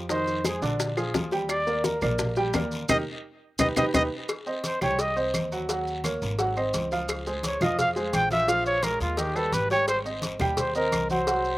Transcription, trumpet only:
0.11 C5
0.46 G#4
1.50 D5
1.85 A#4
2.90 D#5
3.60 D#5
3.78 D#5
3.95 D#5
4.65 C5
4.82 C#5
5.00 D#5
7.46 C#5
7.62 D#5
7.80 F5
8.14 G5
8.32 E5
8.49 F5
8.67 C#5
8.84 A#4
9.02 F4
9.19 G4
9.36 A4
9.54 B4
9.71 C#5
9.89 C5
10.59 C5
10.76 A#4
11.11 C5

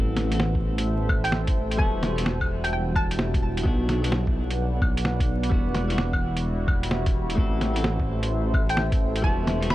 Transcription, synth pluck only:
1.24 G5
1.79 A5
2.64 G5
2.73 G5
2.96 A5
8.70 G5
9.24 A5
9.70 B5

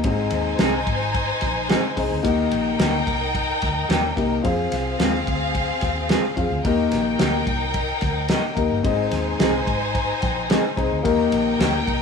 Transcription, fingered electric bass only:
0.04 G#1
0.31 D#2
0.59 C2
0.87 G#1
1.42 A#1
1.97 C2
2.11 D2
2.25 D#2
2.52 A#1
2.79 D2
3.07 C2
3.62 D2
3.89 D#2
4.17 C2
4.45 F2
4.72 C2
5.00 D#2
5.27 D2
5.83 D#2
6.37 F2
6.51 D2
6.65 D#2
6.92 A#1
7.20 D2
7.46 C2
8.02 D2
8.57 D#2
8.70 G1
8.85 G#1
9.11 D#2
9.39 C2
9.67 G#1
10.23 A#1
10.77 C2
10.91 D2
11.05 D#2
11.32 A#1
11.59 D2
11.87 C2

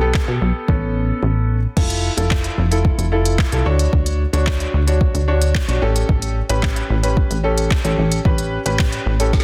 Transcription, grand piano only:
0.01 B3 G4 A4
0.68 B3 C#4 A4
1.77 E4 F4 A4
2.17 E4 F4 A4
2.71 E4 F4 A4
3.12 E4 F4 A4
3.52 E4 F4 A4
3.66 D4 F#4 C#5
4.33 D4 F#4 C#5
4.87 D4 F#4 C#5
5.28 D4 F#4 C#5
5.68 D4 F#4 C#5
5.82 C#4 G4 A4
6.49 C#4 G4 B4
7.03 C#4 G4 B4
7.44 C#4 G4 A4
7.84 C#4 G4 A4
8.25 C#4 G4 B4
8.66 C#4 G4 B4
9.20 C#4 G4 A4

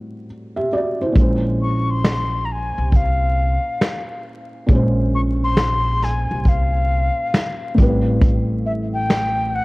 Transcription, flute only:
1.62 C#6
1.90 C6
2.45 A#5
2.52 G#5
2.96 F5
5.15 C#6
5.44 C6
6.04 G#5
6.48 F5
8.66 E5
8.94 G5
9.55 F#5

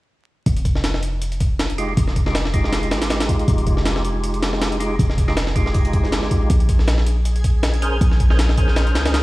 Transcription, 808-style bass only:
0.46 F1
1.97 F1
2.91 G#1
3.48 F1
4.99 F1
6.12 G1
6.41 C2
6.50 A#1
8.01 A#1
8.95 C#2

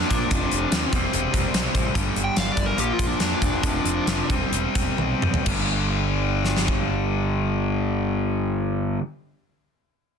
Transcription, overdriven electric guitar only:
Already playing: A#2 F3 A#3
0.31 F2 C3 F3
0.93 C3 G3 C4
1.94 G2 D3 G3
2.77 A#2 F3 A#3
3.63 F2 C3 F3
4.29 C3 G3 C4
5.45 G2 D3 G3

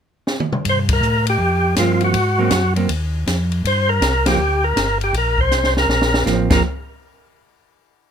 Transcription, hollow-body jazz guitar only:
1.78 F3 A#3 C4
2.38 F#3 A#3 C4
2.76 F#3 A#3 C4
4.26 F3 A#3 C4
6.26 F3 A#3 C4
6.50 F3 A#3 C4

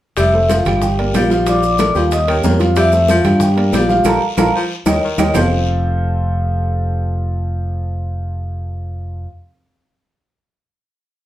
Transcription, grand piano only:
0.34 A3 A4 C5
0.66 G3 G4 G5
0.99 A#3 A#4 D5
1.30 F3 F4 F5
1.47 F3 F4 F5
1.79 A3 A4 A#4
1.95 G3 G4 G5
2.28 A#3 A#4 C#5
2.43 A#3 A#4 C#5
2.60 F3 F4 F5
2.93 A3 A4 C5
3.24 G3 G4 G5
3.57 A#3 A#4 D5
3.89 F3 F4 F5
4.05 F4 A4 A#4
4.37 F4 A4 A#4
4.86 D#4 G4 A#4
5.19 D#4 G4 A#4
5.34 F3 C4 F4 G4 A4 C5

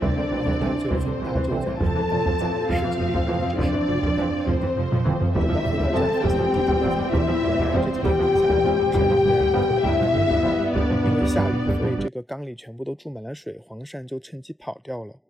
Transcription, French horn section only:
0.05 D4
0.92 C4
1.81 A4
2.72 F4
3.60 D4
4.47 C4
5.36 E4
5.93 A4
6.22 G4
7.10 E4
7.73 C4
8.05 G4
8.93 G4
9.85 E4
10.76 D4

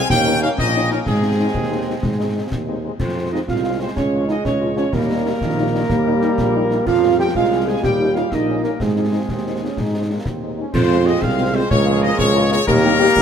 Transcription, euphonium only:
2.99 C4
3.32 D#4
3.47 F4
3.79 C4
3.96 C#4
4.28 D#4
4.44 C#4
4.76 C#4
4.94 A#3
6.86 F4
7.18 G4
7.35 F4
7.67 G#4
7.83 G4
8.15 F4
8.32 D#4
8.64 A#3
8.80 G#3
10.74 F4
11.22 G#4
11.71 G#4
12.67 G4

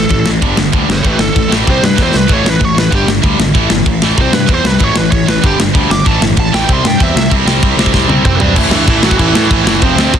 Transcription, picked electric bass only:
0.10 A1
0.26 A1
0.42 G1
0.57 G1
0.73 D2
0.88 G1
1.04 A1
1.18 G1
1.36 A1
1.51 A1
1.67 C2
1.82 G2
1.98 E2
2.14 C2
2.29 A1
2.44 A1
2.61 A1
2.75 A1
2.92 G1
3.06 G1
3.23 D2
3.38 G#1
3.55 A1
3.70 G1
3.86 A1
4.02 A1
4.18 C2
4.32 G2
4.48 E2
4.64 C2
4.80 A1
4.95 A1
5.12 A1
5.26 A1
5.43 G1
5.59 G1
5.75 D2
5.90 G1
6.06 A1
6.21 G1
6.37 A1
6.54 A1
6.69 C2
6.84 G2
7.00 E2
7.15 C2
7.31 C2
7.45 C2
7.63 C2
7.77 C2
7.94 C2
8.08 C2
8.25 C2
8.40 B1
8.56 A1
8.71 G2
8.87 A1
9.02 A1
9.19 A1
9.33 A2
9.50 A1
9.65 F#1
9.82 F1
9.96 D2
10.14 F1

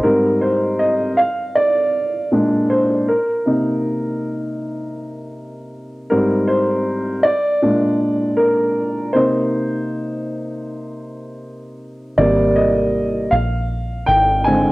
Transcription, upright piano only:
Already playing: D#5
0.03 G#2 G3 C4 A#4
0.41 C5
0.79 D#5
1.17 F5
1.55 D5
2.31 A#2 G#3 D4
2.70 C5
3.08 A#4
3.46 C3 A#3 D#4
6.10 G#2 G3 C4 A#4
6.47 C5
7.23 D5
7.62 A#2 G#3 D4
8.37 A#4
9.13 C3 A#3 D#4 C5
12.18 C3 G3 A#3 D5
12.56 D#5
13.31 F5
14.06 G5
14.44 D3 G#3 C4 G#5

